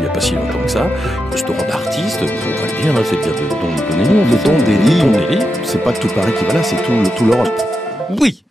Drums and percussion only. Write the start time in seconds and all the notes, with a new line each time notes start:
0.23 mid tom
0.64 mid tom
1.05 mid tom
1.32 shaker
1.59 mid tom, shaker
1.73 shaker
1.87 shaker
2.00 mid tom
2.14 shaker
2.27 shaker
2.41 mid tom, shaker
2.69 shaker
2.83 mid tom, shaker
2.96 shaker
3.23 mid tom, shaker
3.37 shaker
3.50 shaker
3.64 mid tom
3.78 shaker
3.91 shaker
4.05 mid tom, shaker
4.32 shaker
4.46 mid tom, shaker
4.59 shaker
4.87 mid tom, shaker
5.00 shaker
5.13 shaker
5.27 mid tom
5.41 shaker
5.54 shaker
5.68 mid tom, shaker
5.95 shaker
6.09 mid tom, shaker
6.22 shaker
6.50 mid tom, shaker
6.64 shaker
6.78 shaker
6.91 mid tom
7.05 shaker
7.18 shaker
7.32 mid tom, shaker
7.59 shaker
7.73 mid tom, shaker